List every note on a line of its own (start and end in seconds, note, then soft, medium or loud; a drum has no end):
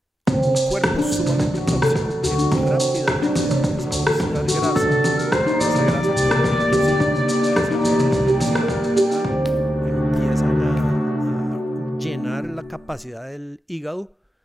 0.27 0.40 D2 loud
0.27 0.41 C4 medium
0.27 kick loud
0.27 darbuka tek medium
0.27 shaker soft
0.42 darbuka dum medium
0.42 shaker soft
0.55 darbuka ka medium
0.55 darbuka tek medium
0.55 shaker medium
0.71 shaker soft
0.84 kick medium
0.84 cross-stick medium
0.84 low conga medium
0.84 shaker soft
0.98 1.53 D4 loud
0.98 darbuka ka medium
0.98 shaker soft
1.11 1.64 A1 loud
1.11 shaker medium
1.26 darbuka tek medium
1.26 darbuka dum medium
1.26 shaker soft
1.40 kick medium
1.40 shaker soft
1.54 1.67 F#4 medium
1.54 darbuka ka soft
1.54 shaker soft
1.68 1.80 C2 medium
1.68 low conga medium
1.68 shaker medium
1.82 2.20 A1 medium
1.82 2.22 A4 medium
1.82 cross-stick medium
1.82 darbuka dum medium
1.82 shaker soft
1.96 kick loud
1.96 shaker soft
2.11 shaker soft
2.23 2.47 D2 medium
2.23 2.38 F#4 medium
2.23 darbuka ka medium
2.23 shaker medium
2.38 2.46 D4 medium
2.38 shaker soft
2.51 2.64 D2 medium
2.51 2.66 C4 medium
2.51 kick loud
2.51 darbuka tek medium
2.51 low conga medium
2.51 shaker soft
2.67 darbuka dum medium
2.67 shaker soft
2.80 darbuka ka soft
2.80 darbuka tek medium
2.80 shaker medium
2.95 shaker soft
3.08 kick medium
3.08 cross-stick medium
3.08 shaker soft
3.22 3.77 D4 loud
3.22 darbuka ka medium
3.22 shaker soft
3.36 3.89 A1 loud
3.36 low conga medium
3.36 shaker medium
3.51 darbuka tek medium
3.51 darbuka dum medium
3.51 shaker soft
3.64 kick loud
3.64 shaker soft
3.78 3.91 F#4 medium
3.78 darbuka tek medium
3.78 shaker soft
3.91 4.04 D2 medium
3.91 darbuka tek medium
3.91 shaker medium
4.06 4.30 A1 medium
4.06 4.47 A4 medium
4.06 cross-stick medium
4.06 shaker soft
4.20 kick loud
4.20 low conga medium
4.20 shaker soft
4.34 4.46 D2 medium
4.34 shaker soft
4.48 4.60 A1 medium
4.48 4.62 F#4 medium
4.48 shaker medium
4.63 4.70 D4 medium
4.63 shaker soft
4.76 4.88 D2 medium
4.76 9.21 D#3 medium
4.76 9.21 A#3 medium
4.76 4.90 D4 medium
4.76 9.21 G4 medium
4.76 5.20 A4 loud
4.76 9.21 D5 medium
4.76 kick loud
4.76 darbuka tek medium
4.76 shaker soft
4.91 darbuka dum loud
4.91 shaker soft
5.04 darbuka ka soft
5.04 darbuka tek medium
5.04 low conga medium
5.04 shaker medium
5.18 5.34 A#4 medium
5.18 shaker soft
5.32 5.62 C5 loud
5.32 kick loud
5.32 cross-stick medium
5.32 shaker soft
5.46 6.01 D#4 loud
5.46 darbuka ka medium
5.46 shaker soft
5.60 6.13 A1 medium
5.60 8.69 D5 loud
5.60 shaker medium
5.74 darbuka tek medium
5.74 darbuka dum medium
5.74 shaker soft
5.88 kick loud
5.88 low conga medium
5.88 shaker soft
6.02 6.16 G4 medium
6.02 darbuka ka soft
6.02 shaker soft
6.16 6.28 C2 medium
6.16 shaker medium
6.31 6.69 A1 medium
6.31 6.71 A#4 medium
6.31 cross-stick medium
6.31 darbuka dum loud
6.31 shaker soft
6.44 kick loud
6.44 shaker soft
6.60 shaker soft
6.72 6.96 D2 medium
6.72 6.86 G4 medium
6.72 darbuka ka soft
6.72 low conga medium
6.72 shaker medium
6.87 6.95 D#4 medium
6.87 shaker soft
7.00 7.13 D2 loud
7.00 7.14 D4 loud
7.00 kick loud
7.00 darbuka tek medium
7.00 shaker soft
7.15 darbuka dum medium
7.15 shaker soft
7.28 darbuka ka soft
7.28 darbuka tek medium
7.28 shaker medium
7.44 shaker soft
7.56 kick loud
7.56 cross-stick medium
7.56 low conga medium
7.56 shaker soft
7.70 8.26 D#4 loud
7.70 darbuka ka medium
7.70 shaker soft
7.84 8.12 A1 loud
7.84 shaker medium
7.99 darbuka tek medium
7.99 darbuka dum medium
7.99 shaker soft
8.12 8.42 C2 loud
8.12 kick loud
8.12 shaker soft
8.27 8.40 G4 medium
8.27 darbuka tek medium
8.27 shaker soft
8.40 8.53 A1 medium
8.40 darbuka tek medium
8.40 low conga medium
8.40 shaker medium
8.55 8.95 A#4 medium
8.55 cross-stick medium
8.55 shaker soft
8.68 kick loud
8.68 shaker soft
8.84 shaker soft
8.97 9.10 G4 medium
8.97 shaker medium
9.11 9.19 D#4 medium
9.11 shaker soft
9.24 10.89 D2 loud
9.24 12.25 C3 medium
9.24 12.25 A3 medium
9.24 9.51 C4 medium
9.24 12.25 D4 medium
9.24 12.25 F#4 medium
9.24 kick loud